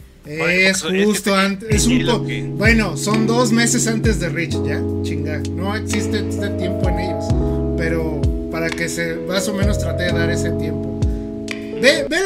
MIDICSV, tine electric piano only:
0, 0, Header, 1, 2, 480
1, 0, Start_track
1, 0, Tempo, 930233
1, 887, Time_signature, 6, 3, 24, 8
1, 6229, End_track
2, 0, Start_track
2, 0, Title_t, "Tine electric piano"
2, 0, Program_c, 0, 4
2, 880, Note_on_c, 0, 49, 75
2, 886, Note_on_c, 0, 59, 66
2, 894, Note_on_c, 0, 63, 64
2, 900, Note_on_c, 0, 64, 65
2, 907, Note_on_c, 0, 68, 77
2, 991, Control_c, 0, 64, 127
2, 1321, Note_off_c, 0, 49, 0
2, 1324, Note_off_c, 0, 59, 0
2, 1328, Note_off_c, 0, 63, 0
2, 1331, Note_off_c, 0, 64, 0
2, 1334, Note_off_c, 0, 68, 0
2, 1598, Note_on_c, 0, 49, 59
2, 1605, Note_on_c, 0, 59, 53
2, 1612, Note_on_c, 0, 63, 56
2, 1620, Note_on_c, 0, 64, 57
2, 1626, Note_on_c, 0, 66, 69
2, 2040, Note_off_c, 0, 49, 0
2, 2043, Note_off_c, 0, 59, 0
2, 2047, Note_off_c, 0, 63, 0
2, 2051, Note_off_c, 0, 64, 0
2, 2054, Note_off_c, 0, 66, 0
2, 2319, Note_on_c, 0, 42, 77
2, 2326, Note_on_c, 0, 57, 68
2, 2333, Control_c, 0, 64, 0
2, 2333, Note_on_c, 0, 61, 67
2, 2339, Note_on_c, 0, 64, 65
2, 2347, Note_on_c, 0, 68, 81
2, 2410, Control_c, 0, 64, 127
2, 2761, Note_off_c, 0, 42, 0
2, 2764, Note_off_c, 0, 57, 0
2, 2768, Note_off_c, 0, 61, 0
2, 2770, Note_off_c, 0, 64, 0
2, 2774, Note_off_c, 0, 68, 0
2, 3039, Note_on_c, 0, 42, 60
2, 3045, Note_on_c, 0, 57, 57
2, 3053, Note_on_c, 0, 61, 58
2, 3059, Note_on_c, 0, 64, 56
2, 3066, Note_on_c, 0, 69, 68
2, 3295, Note_on_c, 0, 75, 51
2, 3406, Note_off_c, 0, 75, 0
2, 3415, Note_on_c, 0, 76, 53
2, 3480, Note_off_c, 0, 42, 0
2, 3483, Note_off_c, 0, 57, 0
2, 3487, Note_off_c, 0, 61, 0
2, 3491, Note_off_c, 0, 64, 0
2, 3494, Note_off_c, 0, 69, 0
2, 3525, Note_off_c, 0, 76, 0
2, 3538, Note_on_c, 0, 80, 55
2, 3647, Note_off_c, 0, 80, 0
2, 3655, Note_on_c, 0, 76, 53
2, 3760, Note_on_c, 0, 59, 78
2, 3769, Note_on_c, 0, 63, 68
2, 3774, Control_c, 0, 64, 0
2, 3778, Note_on_c, 0, 64, 68
2, 3787, Note_on_c, 0, 66, 67
2, 3811, Note_off_c, 0, 66, 0
2, 3822, Note_on_c, 0, 68, 83
2, 3868, Control_c, 0, 64, 127
2, 3879, Note_off_c, 0, 76, 0
2, 4201, Note_off_c, 0, 59, 0
2, 4205, Note_off_c, 0, 63, 0
2, 4210, Note_off_c, 0, 64, 0
2, 4232, Note_off_c, 0, 68, 0
2, 4730, Note_on_c, 0, 71, 52
2, 4843, Note_off_c, 0, 71, 0
2, 4850, Note_on_c, 0, 73, 54
2, 4962, Note_off_c, 0, 73, 0
2, 4971, Note_on_c, 0, 75, 61
2, 5083, Note_off_c, 0, 75, 0
2, 5090, Note_on_c, 0, 76, 55
2, 5198, Note_on_c, 0, 57, 79
2, 5207, Note_on_c, 0, 61, 64
2, 5214, Control_c, 0, 64, 0
2, 5216, Note_on_c, 0, 64, 69
2, 5225, Note_on_c, 0, 68, 86
2, 5296, Control_c, 0, 64, 127
2, 5317, Note_off_c, 0, 76, 0
2, 5640, Note_off_c, 0, 57, 0
2, 5644, Note_off_c, 0, 61, 0
2, 5649, Note_off_c, 0, 64, 0
2, 5654, Note_off_c, 0, 68, 0
2, 6052, Note_on_c, 0, 69, 56
2, 6164, Note_off_c, 0, 69, 0
2, 6170, Note_on_c, 0, 73, 61
2, 6229, Note_off_c, 0, 73, 0
2, 6229, End_track
0, 0, End_of_file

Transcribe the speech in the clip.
es justo antes. Es un poco. Bueno, son dos meses antes de Rich, ¿ya? Chinga. No existe este tiempo en ellos. Pero para que se más o menos trate de dar ese tiempo. Ve, ve,